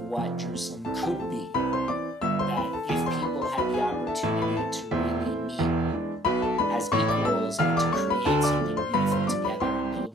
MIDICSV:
0, 0, Header, 1, 2, 480
1, 0, Start_track
1, 0, Key_signature, 0, "major"
1, 0, Tempo, 674157
1, 133, Time_signature, 2, 2, 24, 8
1, 7166, End_track
2, 0, Start_track
2, 0, Title_t, "Upright piano"
2, 0, Program_c, 0, 0
2, 0, Note_on_c, 0, 69, 62
2, 0, Note_on_c, 0, 72, 56
2, 0, Note_on_c, 0, 77, 81
2, 121, Note_on_c, 0, 29, 66
2, 122, Note_on_c, 0, 41, 71
2, 313, Note_off_c, 0, 77, 0
2, 332, Note_off_c, 0, 29, 0
2, 332, Note_off_c, 0, 41, 0
2, 370, Note_on_c, 0, 53, 37
2, 374, Note_on_c, 0, 60, 43
2, 375, Note_on_c, 0, 57, 35
2, 504, Note_off_c, 0, 53, 0
2, 507, Note_off_c, 0, 57, 0
2, 507, Note_off_c, 0, 60, 0
2, 582, Note_off_c, 0, 69, 0
2, 583, Note_off_c, 0, 72, 0
2, 604, Note_on_c, 0, 81, 86
2, 609, Note_on_c, 0, 48, 66
2, 610, Note_on_c, 0, 36, 64
2, 612, Note_on_c, 0, 69, 62
2, 726, Note_off_c, 0, 69, 0
2, 731, Note_off_c, 0, 81, 0
2, 732, Note_on_c, 0, 79, 72
2, 740, Note_on_c, 0, 67, 53
2, 818, Note_off_c, 0, 36, 0
2, 818, Note_off_c, 0, 48, 0
2, 851, Note_off_c, 0, 67, 0
2, 852, Note_on_c, 0, 81, 77
2, 856, Note_off_c, 0, 79, 0
2, 860, Note_on_c, 0, 53, 41
2, 860, Note_on_c, 0, 57, 38
2, 861, Note_on_c, 0, 69, 58
2, 863, Note_on_c, 0, 60, 42
2, 992, Note_off_c, 0, 53, 0
2, 993, Note_off_c, 0, 57, 0
2, 995, Note_off_c, 0, 60, 0
2, 1084, Note_off_c, 0, 69, 0
2, 1084, Note_off_c, 0, 81, 0
2, 1099, Note_on_c, 0, 83, 110
2, 1101, Note_on_c, 0, 48, 100
2, 1103, Note_on_c, 0, 36, 84
2, 1107, Note_on_c, 0, 71, 84
2, 1215, Note_off_c, 0, 71, 0
2, 1220, Note_off_c, 0, 83, 0
2, 1231, Note_on_c, 0, 84, 99
2, 1238, Note_on_c, 0, 72, 73
2, 1305, Note_off_c, 0, 48, 0
2, 1306, Note_off_c, 0, 36, 0
2, 1339, Note_on_c, 0, 86, 100
2, 1340, Note_on_c, 0, 52, 58
2, 1342, Note_off_c, 0, 72, 0
2, 1345, Note_on_c, 0, 60, 64
2, 1346, Note_off_c, 0, 84, 0
2, 1348, Note_on_c, 0, 74, 72
2, 1473, Note_off_c, 0, 52, 0
2, 1476, Note_off_c, 0, 60, 0
2, 1532, Note_off_c, 0, 86, 0
2, 1568, Note_off_c, 0, 74, 0
2, 1577, Note_on_c, 0, 88, 108
2, 1582, Note_on_c, 0, 31, 90
2, 1582, Note_on_c, 0, 43, 84
2, 1590, Note_on_c, 0, 76, 88
2, 1698, Note_off_c, 0, 76, 0
2, 1699, Note_off_c, 0, 88, 0
2, 1704, Note_on_c, 0, 84, 100
2, 1712, Note_on_c, 0, 72, 72
2, 1786, Note_off_c, 0, 31, 0
2, 1786, Note_off_c, 0, 43, 0
2, 1819, Note_off_c, 0, 72, 0
2, 1823, Note_off_c, 0, 84, 0
2, 1829, Note_on_c, 0, 83, 93
2, 1831, Note_on_c, 0, 52, 54
2, 1835, Note_on_c, 0, 60, 63
2, 1837, Note_on_c, 0, 71, 73
2, 1942, Note_off_c, 0, 71, 0
2, 1945, Note_off_c, 0, 83, 0
2, 1945, Note_on_c, 0, 81, 88
2, 1953, Note_on_c, 0, 69, 70
2, 1961, Note_off_c, 0, 52, 0
2, 1963, Note_off_c, 0, 60, 0
2, 2057, Note_on_c, 0, 80, 105
2, 2059, Note_off_c, 0, 69, 0
2, 2059, Note_on_c, 0, 28, 89
2, 2061, Note_on_c, 0, 40, 98
2, 2064, Note_off_c, 0, 81, 0
2, 2067, Note_on_c, 0, 68, 85
2, 2176, Note_off_c, 0, 68, 0
2, 2180, Note_off_c, 0, 80, 0
2, 2181, Note_on_c, 0, 84, 97
2, 2190, Note_on_c, 0, 72, 71
2, 2265, Note_off_c, 0, 28, 0
2, 2265, Note_off_c, 0, 40, 0
2, 2295, Note_on_c, 0, 83, 84
2, 2298, Note_off_c, 0, 72, 0
2, 2301, Note_off_c, 0, 84, 0
2, 2302, Note_on_c, 0, 52, 55
2, 2305, Note_on_c, 0, 59, 51
2, 2305, Note_on_c, 0, 62, 56
2, 2310, Note_on_c, 0, 71, 61
2, 2418, Note_off_c, 0, 71, 0
2, 2419, Note_off_c, 0, 83, 0
2, 2432, Note_on_c, 0, 84, 92
2, 2434, Note_off_c, 0, 52, 0
2, 2436, Note_off_c, 0, 59, 0
2, 2436, Note_off_c, 0, 62, 0
2, 2443, Note_on_c, 0, 72, 71
2, 2545, Note_off_c, 0, 72, 0
2, 2547, Note_off_c, 0, 84, 0
2, 2548, Note_on_c, 0, 35, 88
2, 2549, Note_on_c, 0, 83, 106
2, 2550, Note_on_c, 0, 47, 86
2, 2556, Note_on_c, 0, 71, 83
2, 2661, Note_off_c, 0, 71, 0
2, 2662, Note_on_c, 0, 80, 94
2, 2666, Note_off_c, 0, 83, 0
2, 2671, Note_on_c, 0, 68, 71
2, 2749, Note_off_c, 0, 35, 0
2, 2751, Note_off_c, 0, 47, 0
2, 2786, Note_on_c, 0, 59, 58
2, 2787, Note_on_c, 0, 52, 55
2, 2787, Note_on_c, 0, 62, 64
2, 2854, Note_off_c, 0, 80, 0
2, 2891, Note_off_c, 0, 68, 0
2, 2898, Note_on_c, 0, 81, 101
2, 2906, Note_on_c, 0, 76, 73
2, 2910, Note_on_c, 0, 69, 72
2, 2917, Note_off_c, 0, 59, 0
2, 2918, Note_off_c, 0, 52, 0
2, 2918, Note_off_c, 0, 62, 0
2, 3014, Note_on_c, 0, 33, 97
2, 3014, Note_on_c, 0, 45, 106
2, 3128, Note_off_c, 0, 76, 0
2, 3128, Note_off_c, 0, 81, 0
2, 3130, Note_off_c, 0, 69, 0
2, 3145, Note_on_c, 0, 83, 96
2, 3149, Note_on_c, 0, 71, 78
2, 3221, Note_off_c, 0, 33, 0
2, 3222, Note_off_c, 0, 45, 0
2, 3252, Note_on_c, 0, 81, 100
2, 3256, Note_on_c, 0, 52, 63
2, 3257, Note_off_c, 0, 71, 0
2, 3260, Note_on_c, 0, 57, 59
2, 3262, Note_on_c, 0, 69, 75
2, 3264, Note_off_c, 0, 83, 0
2, 3264, Note_on_c, 0, 60, 56
2, 3389, Note_off_c, 0, 52, 0
2, 3392, Note_off_c, 0, 57, 0
2, 3395, Note_off_c, 0, 60, 0
2, 3484, Note_off_c, 0, 81, 0
2, 3485, Note_off_c, 0, 69, 0
2, 3497, Note_on_c, 0, 76, 99
2, 3499, Note_on_c, 0, 40, 100
2, 3500, Note_on_c, 0, 28, 103
2, 3504, Note_on_c, 0, 64, 77
2, 3504, Note_on_c, 0, 72, 75
2, 3702, Note_off_c, 0, 40, 0
2, 3703, Note_off_c, 0, 28, 0
2, 3742, Note_on_c, 0, 57, 63
2, 3745, Note_on_c, 0, 52, 58
2, 3746, Note_on_c, 0, 60, 66
2, 3872, Note_off_c, 0, 57, 0
2, 3875, Note_off_c, 0, 52, 0
2, 3875, Note_off_c, 0, 60, 0
2, 3979, Note_on_c, 0, 40, 110
2, 3983, Note_on_c, 0, 28, 104
2, 4181, Note_off_c, 0, 40, 0
2, 4183, Note_off_c, 0, 28, 0
2, 4185, Note_off_c, 0, 76, 0
2, 4189, Note_off_c, 0, 64, 0
2, 4189, Note_off_c, 0, 72, 0
2, 4219, Note_on_c, 0, 52, 64
2, 4224, Note_on_c, 0, 56, 60
2, 4228, Note_on_c, 0, 62, 68
2, 4349, Note_off_c, 0, 52, 0
2, 4353, Note_off_c, 0, 56, 0
2, 4356, Note_off_c, 0, 62, 0
2, 4447, Note_on_c, 0, 83, 127
2, 4453, Note_on_c, 0, 35, 112
2, 4454, Note_on_c, 0, 47, 105
2, 4459, Note_on_c, 0, 71, 98
2, 4567, Note_off_c, 0, 71, 0
2, 4570, Note_off_c, 0, 83, 0
2, 4573, Note_on_c, 0, 81, 109
2, 4581, Note_on_c, 0, 69, 83
2, 4656, Note_off_c, 0, 35, 0
2, 4657, Note_off_c, 0, 47, 0
2, 4688, Note_on_c, 0, 83, 115
2, 4689, Note_off_c, 0, 69, 0
2, 4693, Note_off_c, 0, 81, 0
2, 4693, Note_on_c, 0, 52, 65
2, 4694, Note_on_c, 0, 71, 86
2, 4697, Note_on_c, 0, 56, 68
2, 4698, Note_on_c, 0, 62, 73
2, 4824, Note_off_c, 0, 52, 0
2, 4827, Note_off_c, 0, 56, 0
2, 4828, Note_off_c, 0, 62, 0
2, 4916, Note_off_c, 0, 71, 0
2, 4917, Note_off_c, 0, 83, 0
2, 4925, Note_on_c, 0, 85, 127
2, 4930, Note_on_c, 0, 45, 120
2, 4933, Note_on_c, 0, 33, 105
2, 4937, Note_on_c, 0, 73, 102
2, 5044, Note_on_c, 0, 86, 117
2, 5045, Note_off_c, 0, 73, 0
2, 5048, Note_off_c, 0, 85, 0
2, 5053, Note_on_c, 0, 74, 90
2, 5134, Note_off_c, 0, 45, 0
2, 5135, Note_off_c, 0, 33, 0
2, 5163, Note_off_c, 0, 74, 0
2, 5163, Note_on_c, 0, 88, 121
2, 5166, Note_off_c, 0, 86, 0
2, 5166, Note_on_c, 0, 57, 71
2, 5167, Note_on_c, 0, 55, 74
2, 5172, Note_on_c, 0, 61, 77
2, 5173, Note_on_c, 0, 76, 92
2, 5299, Note_off_c, 0, 55, 0
2, 5299, Note_off_c, 0, 57, 0
2, 5303, Note_off_c, 0, 61, 0
2, 5356, Note_off_c, 0, 88, 0
2, 5393, Note_off_c, 0, 76, 0
2, 5402, Note_on_c, 0, 89, 127
2, 5408, Note_on_c, 0, 28, 121
2, 5408, Note_on_c, 0, 40, 111
2, 5411, Note_on_c, 0, 77, 107
2, 5521, Note_off_c, 0, 77, 0
2, 5524, Note_off_c, 0, 89, 0
2, 5531, Note_on_c, 0, 86, 121
2, 5538, Note_on_c, 0, 74, 90
2, 5611, Note_off_c, 0, 28, 0
2, 5611, Note_off_c, 0, 40, 0
2, 5644, Note_off_c, 0, 74, 0
2, 5644, Note_on_c, 0, 85, 105
2, 5648, Note_on_c, 0, 57, 69
2, 5649, Note_off_c, 0, 86, 0
2, 5649, Note_on_c, 0, 55, 74
2, 5653, Note_on_c, 0, 73, 77
2, 5655, Note_on_c, 0, 61, 76
2, 5761, Note_off_c, 0, 73, 0
2, 5765, Note_off_c, 0, 85, 0
2, 5770, Note_on_c, 0, 83, 110
2, 5779, Note_off_c, 0, 57, 0
2, 5780, Note_off_c, 0, 55, 0
2, 5781, Note_on_c, 0, 71, 87
2, 5784, Note_off_c, 0, 61, 0
2, 5877, Note_on_c, 0, 81, 127
2, 5879, Note_on_c, 0, 38, 111
2, 5883, Note_on_c, 0, 50, 127
2, 5885, Note_off_c, 0, 71, 0
2, 5887, Note_off_c, 0, 83, 0
2, 5889, Note_on_c, 0, 69, 104
2, 5999, Note_off_c, 0, 69, 0
2, 6001, Note_off_c, 0, 81, 0
2, 6005, Note_on_c, 0, 86, 119
2, 6013, Note_on_c, 0, 74, 93
2, 6086, Note_off_c, 0, 38, 0
2, 6087, Note_off_c, 0, 50, 0
2, 6121, Note_on_c, 0, 53, 67
2, 6125, Note_on_c, 0, 57, 68
2, 6129, Note_on_c, 0, 62, 74
2, 6197, Note_off_c, 0, 86, 0
2, 6232, Note_off_c, 0, 74, 0
2, 6244, Note_on_c, 0, 84, 109
2, 6254, Note_off_c, 0, 53, 0
2, 6254, Note_on_c, 0, 72, 78
2, 6257, Note_off_c, 0, 57, 0
2, 6260, Note_off_c, 0, 62, 0
2, 6362, Note_off_c, 0, 72, 0
2, 6362, Note_on_c, 0, 83, 122
2, 6365, Note_off_c, 0, 84, 0
2, 6365, Note_on_c, 0, 43, 112
2, 6368, Note_on_c, 0, 31, 104
2, 6371, Note_on_c, 0, 71, 90
2, 6481, Note_off_c, 0, 71, 0
2, 6485, Note_off_c, 0, 83, 0
2, 6490, Note_on_c, 0, 84, 95
2, 6498, Note_on_c, 0, 72, 74
2, 6571, Note_off_c, 0, 43, 0
2, 6573, Note_off_c, 0, 31, 0
2, 6600, Note_on_c, 0, 86, 98
2, 6605, Note_off_c, 0, 72, 0
2, 6605, Note_on_c, 0, 53, 57
2, 6609, Note_off_c, 0, 84, 0
2, 6609, Note_on_c, 0, 55, 55
2, 6613, Note_on_c, 0, 62, 65
2, 6613, Note_on_c, 0, 74, 77
2, 6724, Note_off_c, 0, 74, 0
2, 6725, Note_on_c, 0, 83, 94
2, 6726, Note_off_c, 0, 86, 0
2, 6733, Note_on_c, 0, 71, 69
2, 6739, Note_off_c, 0, 53, 0
2, 6742, Note_off_c, 0, 55, 0
2, 6745, Note_off_c, 0, 62, 0
2, 6837, Note_on_c, 0, 84, 95
2, 6843, Note_on_c, 0, 36, 90
2, 6843, Note_on_c, 0, 48, 96
2, 6844, Note_off_c, 0, 71, 0
2, 6846, Note_on_c, 0, 72, 74
2, 6847, Note_on_c, 0, 79, 75
2, 6849, Note_off_c, 0, 83, 0
2, 7053, Note_off_c, 0, 36, 0
2, 7053, Note_off_c, 0, 48, 0
2, 7089, Note_on_c, 0, 52, 53
2, 7094, Note_on_c, 0, 55, 52
2, 7099, Note_on_c, 0, 60, 61
2, 7166, Note_off_c, 0, 52, 0
2, 7166, Note_off_c, 0, 55, 0
2, 7166, Note_off_c, 0, 60, 0
2, 7166, Note_off_c, 0, 72, 0
2, 7166, Note_off_c, 0, 79, 0
2, 7166, Note_off_c, 0, 84, 0
2, 7166, End_track
0, 0, End_of_file